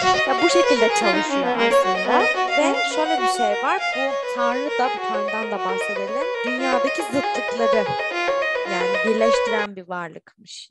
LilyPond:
\new Staff \with { instrumentName = "Violin" } { \time 3/4 \key ees \minor \tempo 4 = 114 ges'16 ees''16 ges'16 f''16 des''16 ces''16 bes'16 aes'16 f'16 ees'16 des'16 ces'16 | \key fis \major ais16 cis''16 fis'16 dis''16 b16 dis''16 fis'16 eis''16 cis'16 eis''16 b'16 fis''16 | fis'16 fis''16 ais'16 gis''16 eis''16 dis''16 cis''16 b'16 cis''16 b'16 ais'16 gis'16 | fis'16 cis''16 dis''16 ais'16 fis'16 ais'16 dis''16 b'16 cis''16 b'16 ais'16 dis''16 |
eis'16 cis''16 dis''16 gis'16 eis'16 gis'16 dis''16 b'16 cis''16 b'16 gis'16 dis''16 | eis'16 cis''16 dis''16 b'16 eis'16 b'16 dis''16 b'16 cis''16 b'16 ais'16 gis'16 | }